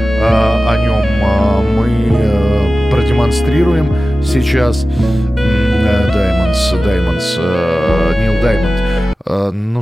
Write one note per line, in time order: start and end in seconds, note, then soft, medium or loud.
0.00 0.25 B1 loud
0.00 2.05 B2 medium
0.00 2.10 B2 medium
0.00 1.37 A3 medium
0.00 2.06 A3 medium
0.00 2.07 A3 medium
0.00 4.96 B3 medium
0.00 1.39 E4 medium
0.00 2.07 E4 medium
0.00 2.00 A4 medium
0.00 0.33 C#5 loud
0.00 2.08 C#5 medium
0.29 1.21 B1 loud
0.29 1.05 D#5 loud
0.66 1.38 C#4 medium
1.03 1.41 C#5 loud
1.20 1.66 C#2 loud
1.38 2.18 A3 medium
1.38 2.85 C#4 medium
1.38 2.18 E4 medium
1.38 2.04 A4 medium
1.65 2.08 B1 medium
2.04 4.94 C#3 medium
2.04 2.13 A4 medium
2.09 3.87 C#2 loud
2.09 4.99 C#3 medium
2.09 4.97 C#3 medium
2.09 4.95 B3 medium
2.09 4.97 D#4 medium
2.09 4.96 F4 medium
2.09 4.64 G#4 medium
2.14 4.97 D#5 medium
2.82 4.27 B3 medium
3.54 4.26 D#4 medium
3.91 4.95 C#2 medium
4.27 4.99 B3 medium
4.27 5.07 D#4 medium
4.27 5.07 F4 medium
4.96 5.73 B1 loud
4.96 7.83 B2 medium
4.96 7.84 A3 medium
4.96 7.86 A3 medium
4.96 7.86 B3 medium
4.96 8.49 B3 medium
4.96 9.13 E4 medium
5.01 7.85 E4 medium
5.01 7.86 C#5 medium
5.37 6.11 B4 loud
5.71 6.06 D#2 loud
5.71 7.16 E4 medium
5.71 6.46 F#5 soft
6.08 7.12 B1 loud
6.08 8.64 C#5 medium
6.08 6.48 E5 loud
6.46 6.76 D#5 loud
6.74 6.84 A#4 medium
6.80 8.64 A4 medium
6.80 7.56 B4 loud
7.16 9.13 E4 medium
7.55 8.65 C#5 loud
7.86 9.13 F#1 loud
7.86 9.13 F#3 medium
7.86 9.13 E4 medium
7.86 9.13 A4 medium
7.86 9.13 B4 medium
7.86 9.13 G#5 medium
7.91 9.13 A4 medium
7.91 9.13 B4 medium
8.61 9.13 B3 medium
8.61 9.00 B4 medium
8.97 9.13 A4 medium
8.97 9.13 C#5 soft